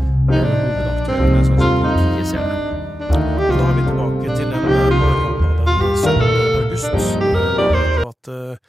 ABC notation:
X:1
M:3/4
L:1/8
Q:"Swing" 1/4=156
K:Cdor
V:1 name="Tenor saxophone"
z E D3 C- | C z F E3 | D2 z D E G | F2 z2 D E |
G F2 z2 F | G B A2 z D | E G B d c B |]
V:2 name="Grand piano"
z [F,B,EG] z4 | [F,B,EG] z [G,CFA]3 z | z4 [E,A,DF] z | [F,B,EG] z [G,CFA]3 z |
[F,B,EG] z [DGAB]3 z | z [E,A,DF] z4 | [F,B,EG] z2 [F,B,EG] z2 |]
V:3 name="Upright bass" clef=bass
C,,2 A,,,2 B,,,2 | C,,2 E,,2 F,,2 | G,, z E,,2 D,,2 | C,,2 G,,,2 B,,,2 |
C,,2 D,,2 E,,2 | G,,2 B,,2 A,, z | G,,2 F,,2 E,,2 |]